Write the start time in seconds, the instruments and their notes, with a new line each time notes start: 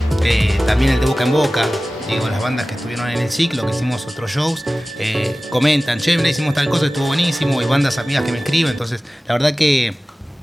Already playing: 808-style bass D2
0.11 tine electric piano E4 F#4 A4 B4, kick, closed hi-hat, shaker
0.22 snare
0.30 808-style bass B1, ambient pad F#4 A4 B4 D5, snare, closed hi-hat, shaker
0.40 kick, closed hi-hat
0.48 snare, shaker
0.59 tine electric piano E4 F#4 A4 B4, snare, closed hi-hat
0.67 kick, snare, closed hi-hat, shaker
0.79 snare
0.87 snare, closed hi-hat, shaker
1.06 closed hi-hat, shaker
1.17 snare
1.25 snare, closed hi-hat
1.35 tine electric piano E4 F#4 A4 B4
1.43 snare, closed hi-hat, shaker
1.54 tine electric piano E4 F#4 A4 B4, snare
1.62 snare, closed hi-hat, shaker
1.73 snare, closed hi-hat
1.82 ambient pad D4 A4 B4 C#5, synth texture A6, downlifter, shaker
1.93 closed hi-hat
2.02 shaker
2.11 tine electric piano B2 D4 F#4 A4 C#5, closed hi-hat
2.20 shaker
2.30 closed hi-hat
2.39 shaker
2.50 closed hi-hat
2.59 shaker
2.78 shaker
2.96 shaker
3.15 tine electric piano B2 D4 F#4 A4 C#5, shaker
3.34 shaker
3.54 shaker
3.63 tine electric piano B2 D4 F#4 A4 C#5
3.72 shaker
3.91 shaker
4.09 shaker
4.29 shaker
4.48 shaker
4.66 tine electric piano B2 D4 F#4 A4 C#5, snare, shaker
4.77 closed hi-hat
4.85 ambient pad D4 A4 B4 C#5, shaker
4.96 closed hi-hat
5.04 shaker
5.15 tine electric piano B2 D4 F#4 A4 C#5, closed hi-hat
5.24 shaker
5.34 closed hi-hat
5.42 shaker
5.53 closed hi-hat
5.62 shaker
5.80 shaker
5.99 shaker
6.18 tine electric piano B2 D4 F#4 A4 C#5, shaker
6.37 shaker
6.57 shaker
6.66 tine electric piano B2 D4 F#4 A4 C#5
6.75 shaker
6.95 snare, shaker
7.05 snare, shaker
7.13 snare, shaker
7.24 snare, shaker
7.33 snare, shaker
7.42 tine electric piano B2 D4 F#4 A4 C#5, closed hi-hat
7.52 shaker
7.61 tine electric piano B2 D4 F#4 A4 C#5, snare, shaker
7.72 closed hi-hat
7.81 shaker
7.90 ambient pad B3 F#4 A4 B4 D5, shaker
8.00 closed hi-hat
8.09 shaker
8.18 tine electric piano B3 E4 F#4 A4 B4, closed hi-hat
8.27 shaker
8.37 closed hi-hat
8.47 shaker
8.57 closed hi-hat
8.66 shaker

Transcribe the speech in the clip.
Eh, también el de boca en boca, digo, las bandas que estuvieron en el ciclo, que hicimos otros shows, eh, comentan, che, mira, hicimos tal cosa, estuvo buenísimo, y bandas amigas que me escriben, entonces la verdad que